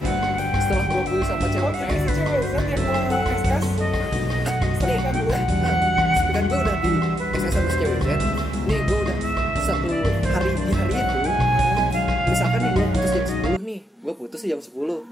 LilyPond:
<<
  \new Staff \with { instrumentName = "Flute" } { \time 4/4 \key g \major \tempo 4 = 88 fis''8 g''4 e''4 fis''16 d''16 b'8 c''16 d''16 | e''8 fis''8 r8 ees''4 fis''16 dis''16 fis''8 g''16 fis''16~ | fis''4. e''4 b'8 c''8 d''16 e''16~ | e''16 r8 ees''8. e''4 d''8 c''8 d''16 e''16 |
fis''8 gis''4 f''4 fis''16 dis''16 cis''8 dis''16 f''16 | }
  \new Staff \with { instrumentName = "Nylon-string guitar" } { \time 4/4 \key g \major << { <d' fis' b'>8 <d' b'>8. <d' fis' b'>8. <d' fis' b'>8. <d' fis' b'>8. <d' fis' b'>16 r16 | <c' e' a'>16 r16 <c' e' a'>8. <c' e' a'>16 <c' e' a'>16 r16 <a dis' fis'>8. <a dis' fis'>8. <a dis' fis'>8 | <g d' fis'>16 r16 <g d' fis'>8. <g d' fis'>8. <g d' fis'>8 r16 <g d' fis'>16 <g d' fis'>8 <g d' fis'>16 r16 | <gis b e'>16 r16 <gis b e'>8 r16 <gis b e'>8. <e bes d'>8. <e bes d'>8. <e bes d'>16 r16 |
<fis gis dis'>16 r16 <fis gis dis'>8. <fis gis dis'>16 <fis gis dis'>16 r16 <fis gis dis'>16 r16 <fis gis dis'>16 <fis gis dis'>8. <fis gis dis'>8 | } \\ { g4 d4 g4 d4 | fis4 fis4 b,4 fis4 | e4 b,4 e4 b,4 | cis4 gis,4 c4 g,4 |
b,4 fis,4 b,4 fis,4 | } >> }
  \new Staff \with { instrumentName = "Fingered electric bass" } { \clef bass \time 4/4 \key g \major g,,8. g,16 g,,4 g,8 r16 d,16 g,,8. g,,16 | fis,,8. fis,16 fis,4 b,,8 r16 fis,16 b,,8. b,,16 | e,8. e16 e,4 e8 r16 b,,16 e,8. d,16 | cis,8. cis16 cis,4 c,8 r16 g,16 c,8. fis,16 |
b,,8. b,16 b,,4 b,8 r16 fis,16 b,,8. bes,,16 | }
  \new DrumStaff \with { instrumentName = "Drums" } \drummode { \time 4/4 <hh bd>16 ss16 hh16 <bd ss>16 <hh bd>16 <hh ss>16 hh16 <bd ss>16 <hh bd>16 ss16 hh16 <hh bd ss>16 <hh bd>16 ss16 hh16 <bd ss>16 | <hh bd>16 <hh ss>16 hh16 <hh bd ss>16 <hh bd>16 ss16 hh16 <bd ss>16 <hh bd>16 ss16 hh16 <hh bd ss>16 <hh bd>16 ss16 hh16 <hh bd ss>16 | <hh bd>16 ss16 hh16 <bd ss>16 <hh bd>16 <hh ss>16 hh16 <bd ss>16 <hh bd>16 ss16 hh16 <hh bd ss>16 <hh bd>16 ss16 hh16 <bd ss>16 | <hh bd>16 <hh ss>16 hh16 <hh bd ss>16 <hh bd>16 ss16 hh16 <bd ss>16 <hh bd>16 ss16 hh16 <hh bd ss>16 <hh bd>16 ss16 hh16 <hh bd ss>16 |
<hh bd>16 ss16 hh16 <bd ss>16 <hh bd>16 <hh ss>16 hh16 <bd ss>16 <hh bd>16 ss16 hh16 <hh bd ss>16 <hh bd>16 ss16 hh16 <bd ss>16 | }
>>